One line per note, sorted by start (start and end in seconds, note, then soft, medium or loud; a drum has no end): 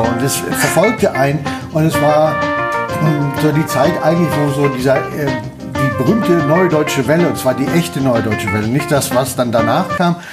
0.03 0.17 F1 loud
0.03 0.13 F3 medium
0.03 0.14 A3 medium
0.03 0.48 C4 medium
0.03 0.14 C4 medium
0.03 0.48 F4 medium
0.03 kick medium
0.03 closed hi-hat medium
0.03 muted conga medium
0.03 low conga medium
0.03 shekere medium
0.19 closed hi-hat soft
0.19 high conga medium
0.27 0.34 F1 medium
0.34 0.44 F3 medium
0.34 0.45 A3 medium
0.34 0.46 C4 medium
0.34 closed hi-hat soft
0.34 muted conga medium
0.34 low conga medium
0.43 0.56 C2 medium
0.43 high conga medium
0.51 0.62 C4 medium
0.51 snare medium
0.51 closed hi-hat medium
0.51 shekere medium
0.66 0.80 F1 medium
0.66 0.77 F4 medium
0.66 closed hi-hat soft
0.66 muted conga medium
0.66 high conga medium
0.66 low conga medium
0.81 0.90 F1 medium
0.81 0.92 F3 medium
0.81 0.92 A3 medium
0.81 0.93 C4 medium
0.81 0.93 A4 medium
0.81 closed hi-hat soft
0.90 high conga medium
0.90 low conga soft
0.98 1.12 F1 medium
0.98 kick medium
0.98 closed hi-hat medium
0.98 muted conga medium
0.98 low conga medium
0.98 shekere medium
1.14 1.25 F4 medium
1.14 closed hi-hat soft
1.14 high conga medium
1.14 low conga soft
1.22 1.36 F1 medium
1.22 low conga soft
1.29 1.39 F3 medium
1.29 1.41 A3 medium
1.29 1.41 C4 medium
1.29 closed hi-hat soft
1.29 muted conga medium
1.29 low conga medium
1.38 1.52 F1 medium
1.38 high conga medium
1.38 shekere soft
1.45 1.56 C4 medium
1.45 snare medium
1.45 closed hi-hat medium
1.45 shekere medium
1.61 1.75 F1 loud
1.61 closed hi-hat soft
1.61 muted conga medium
1.61 high conga medium
1.61 low conga medium
1.69 low conga soft
1.69 shekere soft
1.77 1.84 F2 medium
1.77 1.87 F3 medium
1.77 1.88 A3 medium
1.77 1.89 C4 medium
1.77 closed hi-hat soft
1.84 high conga medium
1.92 2.07 A#1 loud
1.92 2.03 F3 medium
1.92 2.04 A#3 medium
1.92 2.04 D4 medium
1.92 2.08 A#4 medium
1.92 2.08 D5 loud
1.92 kick medium
1.92 closed hi-hat medium
1.92 muted conga medium
1.92 low conga medium
1.92 shekere medium
2.08 2.16 A4 medium
2.08 2.16 C5 medium
2.08 closed hi-hat soft
2.08 high conga medium
2.17 2.24 A#1 medium
2.24 2.35 F3 medium
2.24 2.35 A#3 medium
2.24 2.36 D4 medium
2.24 2.85 A#4 medium
2.24 2.85 D5 loud
2.24 closed hi-hat soft
2.24 muted conga medium
2.24 low conga medium
2.33 2.47 F2 medium
2.33 high conga medium
2.41 2.52 D4 medium
2.41 snare medium
2.41 closed hi-hat medium
2.41 shekere medium
2.57 2.71 A#1 medium
2.57 2.68 F4 medium
2.57 closed hi-hat soft
2.57 muted conga medium
2.57 high conga medium
2.57 low conga medium
2.71 2.80 A#1 medium
2.71 2.82 F3 medium
2.71 2.83 A#3 medium
2.71 2.84 D4 medium
2.71 2.84 A#4 medium
2.71 closed hi-hat soft
2.81 high conga medium
2.81 low conga soft
2.87 3.03 A#1 medium
2.87 3.20 F4 medium
2.87 3.20 C5 medium
2.87 kick medium
2.87 closed hi-hat medium
2.87 muted conga medium
2.87 low conga medium
2.87 shekere medium
3.04 3.16 F4 medium
3.04 closed hi-hat soft
3.04 high conga medium
3.04 low conga soft
3.13 3.26 A#1 medium
3.13 low conga soft
3.19 3.30 F3 medium
3.19 3.51 F4 medium
3.19 3.50 A#4 medium
3.19 closed hi-hat soft
3.19 muted conga medium
3.19 low conga medium
3.24 3.32 D4 medium
3.28 3.43 A#1 medium
3.28 high conga medium
3.28 shekere soft
3.36 3.47 D4 medium
3.36 snare medium
3.36 closed hi-hat medium
3.36 shekere medium
3.51 3.66 A#1 loud
3.51 3.67 G4 medium
3.51 3.67 A#4 medium
3.51 closed hi-hat soft
3.51 muted conga medium
3.51 high conga medium
3.51 low conga medium
3.60 low conga soft
3.60 shekere soft
3.68 3.76 D2 medium
3.68 3.78 F3 medium
3.68 3.79 A#3 medium
3.68 3.80 D4 medium
3.68 3.86 A#4 medium
3.68 3.86 D5 medium
3.68 closed hi-hat soft
3.77 high conga medium
3.83 3.98 C2 medium
3.83 3.93 G3 medium
3.83 3.94 C4 medium
3.83 3.95 D#4 medium
3.83 4.80 G4 medium
3.83 4.80 C5 medium
3.83 kick medium
3.83 closed hi-hat medium
3.83 muted conga medium
3.83 low conga medium
3.83 shekere loud
3.92 low conga soft
3.92 shekere soft
4.00 closed hi-hat soft
4.08 4.15 C2 medium
4.08 low conga soft
4.15 4.25 G3 medium
4.15 4.26 C4 medium
4.15 4.27 D#4 medium
4.15 closed hi-hat soft
4.15 muted conga medium
4.15 low conga medium
4.15 shekere soft
4.24 4.38 G2 medium
4.24 high conga medium
4.24 shekere soft
4.31 4.42 D#4 medium
4.31 snare medium
4.31 closed hi-hat medium
4.31 low conga soft
4.31 shekere medium
4.48 4.61 C2 medium
4.48 kick medium
4.48 closed hi-hat soft
4.48 muted conga medium
4.48 high conga medium
4.48 low conga medium
4.63 4.71 C2 medium
4.63 4.73 G3 medium
4.63 4.74 C4 medium
4.63 4.74 D#4 medium
4.63 4.74 C5 medium
4.63 closed hi-hat soft
4.63 shekere soft
4.72 low conga soft
4.72 shekere soft
4.79 4.93 C2 medium
4.79 kick medium
4.79 closed hi-hat medium
4.79 muted conga medium
4.79 low conga medium
4.79 shekere loud
4.95 5.06 G4 medium
4.95 closed hi-hat soft
4.95 high conga medium
4.95 shekere soft
5.03 5.17 C2 medium
5.03 low conga soft
5.03 shekere soft
5.10 5.21 G3 medium
5.10 5.21 C4 medium
5.10 5.22 D#4 medium
5.10 closed hi-hat soft
5.10 muted conga medium
5.10 low conga medium
5.20 5.33 C2 medium
5.20 high conga medium
5.27 5.37 D#4 medium
5.27 snare medium
5.27 closed hi-hat medium
5.27 shekere medium
5.36 low conga soft
5.43 5.57 C2 medium
5.43 closed hi-hat soft
5.43 muted conga medium
5.43 high conga medium
5.43 low conga medium
5.58 5.66 D#2 medium
5.58 5.68 G3 medium
5.58 5.69 C4 medium
5.58 5.70 D#4 medium
5.58 closed hi-hat soft
5.67 high conga medium
5.67 low conga soft
5.75 5.82 A#1 medium
5.75 5.85 F3 medium
5.75 5.86 A#3 medium
5.75 5.85 D4 medium
5.75 5.86 D4 medium
5.75 5.95 D5 loud
5.75 kick medium
5.75 closed hi-hat medium
5.75 muted conga medium
5.75 high conga medium
5.75 low conga medium
5.75 shekere medium
5.83 5.90 A#1 medium
5.91 5.98 A#1 medium
5.91 6.11 C5 medium
5.91 closed hi-hat soft
5.91 shekere soft
6.06 6.14 F2 medium
6.06 6.16 F3 soft
6.06 6.17 A#3 medium
6.06 6.18 D4 medium
6.06 6.71 D5 medium
6.06 kick medium
6.06 closed hi-hat soft
6.06 muted conga medium
6.06 high conga medium
6.06 low conga medium
6.06 shekere medium
6.22 6.48 D2 medium
6.22 6.33 D4 medium
6.22 snare medium
6.22 closed hi-hat medium
6.38 6.50 F4 medium
6.38 snare soft
6.38 closed hi-hat soft
6.38 muted conga medium
6.38 high conga medium
6.38 low conga medium
6.38 shekere medium
6.48 6.54 A#1 medium
6.55 6.64 F3 medium
6.55 6.65 A#3 medium
6.55 6.66 D4 medium
6.55 6.65 A#4 medium
6.55 kick medium
6.55 closed hi-hat soft
6.64 6.77 A#1 medium
6.70 6.91 C5 medium
6.70 kick medium
6.70 closed hi-hat medium
6.70 muted conga medium
6.70 high conga medium
6.70 low conga medium
6.70 shekere medium
6.79 low conga soft
6.79 shekere soft
6.87 6.94 A#1 medium
6.87 6.97 F4 medium
6.87 7.03 A#4 medium
6.87 closed hi-hat soft
6.87 shekere soft
6.96 7.09 G1 medium
7.02 7.12 F3 medium
7.02 7.13 A#3 medium
7.02 7.14 D4 medium
7.02 7.22 A4 medium
7.02 closed hi-hat soft
7.02 muted conga medium
7.02 high conga medium
7.02 low conga medium
7.02 shekere medium
7.18 7.33 A#1 medium
7.18 7.29 D4 medium
7.18 7.67 G4 medium
7.18 snare medium
7.18 closed hi-hat medium
7.27 low conga soft
7.34 closed hi-hat soft
7.34 muted conga medium
7.34 high conga medium
7.34 low conga medium
7.34 shekere medium
7.50 7.58 G1 medium
7.50 7.60 F3 medium
7.50 7.61 A#3 medium
7.50 7.61 D4 medium
7.50 closed hi-hat soft
7.60 7.66 D2 medium
7.67 7.74 F1 medium
7.67 7.76 F3 medium
7.67 7.77 A3 medium
7.67 7.77 C4 medium
7.67 8.12 F4 medium
7.67 kick medium
7.67 closed hi-hat medium
7.67 muted conga medium
7.67 high conga medium
7.67 low conga medium
7.67 shekere medium
7.74 7.81 D2 medium
7.83 7.90 F1 medium
7.83 closed hi-hat soft
7.83 shekere soft
7.99 8.06 F1 medium
7.99 8.08 F3 medium
7.99 8.09 A3 medium
7.99 8.10 C4 medium
7.99 kick medium
7.99 closed hi-hat soft
7.99 muted conga medium
7.99 high conga medium
7.99 low conga medium
7.99 shekere medium
8.15 8.28 C2 medium
8.15 8.25 C4 medium
8.15 snare medium
8.15 closed hi-hat medium
8.24 low conga soft
8.31 8.41 F4 medium
8.31 closed hi-hat soft
8.31 muted conga medium
8.31 high conga medium
8.31 low conga medium
8.31 shekere medium
8.39 8.45 C2 medium
8.47 8.56 F3 medium
8.47 8.57 A3 medium
8.47 8.58 C4 medium
8.47 8.57 A4 medium
8.47 kick medium
8.47 closed hi-hat soft
8.55 8.68 F1 medium
8.62 kick medium
8.62 closed hi-hat medium
8.62 muted conga medium
8.62 high conga medium
8.62 low conga medium
8.62 shekere medium
8.71 low conga soft
8.71 shekere soft
8.78 8.92 D2 medium
8.78 8.89 F4 medium
8.78 closed hi-hat soft
8.78 shekere soft
8.94 9.04 F3 medium
8.94 9.05 A3 medium
8.94 9.06 C4 medium
8.94 closed hi-hat soft
8.94 muted conga medium
8.94 high conga medium
8.94 low conga medium
8.94 shekere medium
9.03 9.16 F1 medium
9.11 9.21 C4 medium
9.11 snare medium
9.11 closed hi-hat medium
9.19 low conga soft
9.27 closed hi-hat soft
9.27 muted conga medium
9.27 high conga medium
9.27 shekere medium
9.35 9.48 A1 medium
9.42 9.52 F3 medium
9.42 9.53 A3 medium
9.42 9.54 C4 medium
9.42 closed hi-hat soft
9.57 9.65 A#1 medium
9.57 9.68 F3 medium
9.57 9.69 A#3 medium
9.57 9.69 D4 medium
9.57 9.74 D5 loud
9.57 kick medium
9.57 closed hi-hat medium
9.57 muted conga medium
9.57 high conga medium
9.57 low conga medium
9.57 shekere medium
9.66 9.73 A#1 medium
9.73 9.81 A#1 medium
9.73 9.88 C5 medium
9.73 closed hi-hat soft
9.73 shekere soft
9.89 9.97 F2 medium
9.89 9.98 F3 medium
9.89 9.98 D5 loud
9.89 kick medium
9.89 closed hi-hat soft
9.89 muted conga medium
9.89 high conga medium
9.89 low conga medium
9.89 shekere medium
9.94 9.98 D4 medium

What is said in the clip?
Und das verfolgte einen. Und es war so die Zeit eigentlich, wo so dieser äh, die berühmte Neue Deutsche Welle, und zwar die echte Neue Deutsche Welle, nicht das, was dann danach kam,